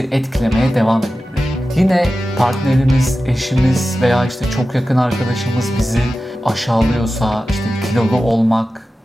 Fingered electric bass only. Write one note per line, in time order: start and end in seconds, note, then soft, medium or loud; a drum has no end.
0.52 0.68 B1 medium
1.37 1.53 D2 loud
1.56 1.87 B1 medium
1.88 muted fingered electric bass stroke soft
2.05 2.69 G2 medium
2.74 2.89 B1 medium
2.90 3.06 B1 medium
3.07 3.39 B1 medium
3.58 4.22 F#2 medium
4.27 muted fingered electric bass stroke soft
4.44 4.60 A2 medium
4.60 muted fingered electric bass stroke soft
5.11 5.75 G2 medium
5.96 6.12 B1 loud
6.82 6.98 D2 loud
6.99 7.31 B1 medium
7.35 muted fingered electric bass stroke soft
7.49 8.14 G2 medium
8.19 8.31 B1 medium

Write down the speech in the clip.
etkilemeye devam edebilir. Yine partnerimiz, eşimiz veya işte çok yakın arkadaşımız bizi aşağılıyorsa, işte kilolu olmak